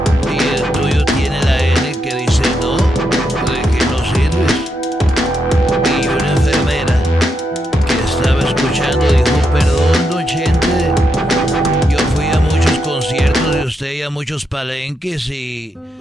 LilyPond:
<<
  \new Staff \with { instrumentName = "Ambient pad" } { \time 4/4 \key e \minor \tempo 4 = 176 << { g''1 | b''1~ | b''1 | g''1~ |
g''1 | a''1~ | a''1 | g''1~ |
g''1 | a''1 | } \\ { <e' b' fis''>1~ | <e' b' fis''>1~ | <e' b' fis''>1~ | <e' b' fis''>1~ |
<e' b' fis''>1~ | <e' b' fis''>1~ | <e' b' fis''>1~ | <e' b' fis''>1~ |
<e' b' fis''>1~ | <e' b' fis''>1 | } >> }
  \new Staff \with { instrumentName = "Detuned saw bass" } { \clef bass \time 4/4 \key e \minor e,,8 r4. g,,8 r8 g,,4 | e,,8 e,8 r4. e,,4. | e,,8 r4. e,,4. fis,,8 | e,,8 e,8 r4. e,,4. |
e,,8 r4. g,,8 r8 g,,4 | e,,8 e,8 r4. e,,4. | e,,8 r2. d,8 | e,,8 e,8 r4. e,,4. |
e,,8 r4. g,,8 r8 g,,4 | e,,8 e,8 r4. e,,4. | }
  \new Staff \with { instrumentName = "Wobble bass" } { \clef bass \time 4/4 \key e \minor r8 e,,8 e,,4 r2 | r1 | r8 e,,8 e,,4 r2 | r1 |
r8 e,,8 e,,4 r2 | r1 | r8 e,,8 e,,4 d,4. r8 | r1 |
r8 e,,8 e,,4 r2 | r1 | }
  \new DrumStaff \with { instrumentName = "Drums" } \drummode { \time 4/4 <hh bd>8 hh8 <hh sn>8 hho8 hh16 hh16 <hh bd>16 hh16 <hh sn>16 <hh bd>16 hh8 | <hh bd>8 hh8 <hh sn>8 hh8 hh16 hh16 <hh bd>16 hh16 <hh sn>16 hh16 hh8 | <hh bd>8 hh8 <hh sn>8 hho8 hh16 hh16 <hh bd>16 hh16 <hh sn>16 <hh bd>16 hh8 | <hh bd>8 hh8 <hh sn>8 hh8 hh16 hh16 <hh bd>16 hh16 <hh sn>16 hh16 hh8 |
<hh bd>8 hh8 <hh sn>8 hho8 hh16 hh16 <hh bd>16 hh16 <hh sn>16 <hh bd>16 hh8 | <hh bd>8 hh8 <hh sn>8 hh8 hh16 hh16 <hh bd>16 hh16 <hh sn>16 hh16 hh8 | <hh bd>8 hh8 <hh sn>8 hho16 hh16 hh16 hh16 <hh bd>16 hh16 <hh sn>16 <hh bd>16 hh8 | <cymc hh bd>8 hh8 <hh sn>8 hh8 hh16 hh16 <hh bd>16 hh16 <hh sn>16 hh16 hh8 |
<hh bd>8 hh8 <hh sn>8 hho8 hh16 hh16 <hh bd>16 hh16 <hh sn>16 <hh bd>16 hh8 | <hh bd>8 hh8 <hh sn>8 hh8 hh16 hh16 <hh bd>16 hh16 <hh sn>16 hh16 hh8 | }
>>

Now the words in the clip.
Y el tuyo tiene la N que dice no, de que no sirves. Y una enfermera que estaba escuchando dijo, perdón, don Chente, yo fui a muchos conciertos de usted y a muchos palenques y,